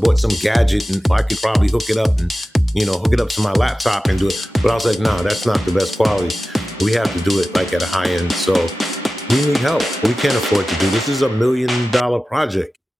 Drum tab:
HH |xxoxxxoxxxoxxxox|xxoxxxoxxxoxxxox|xxoxxxoxxxoxxxox|xxoxxxoxxxoxxxox|
SD |----------------|----------------|o---o---o---o---|o---o---o---o---|
BD |o---o---o---o---|o---o---o---o---|o---o---o---o---|o---o---o---o---|

HH |xxoxxxoxxxoxxxox|xxoxxxox--------|
SD |o-o-o-o-o-o-o-o-|oooooooo-----o-o|
BD |o---o---o---o---|o---o-----------|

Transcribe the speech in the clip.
bought some gadget and I could probably hook it up and you know, hook it up to my laptop and do it. But I was like, no, nah, that's not the best quality. We have to do it like at a high end. So we need help. We can't afford to do this. this is a million dollar project.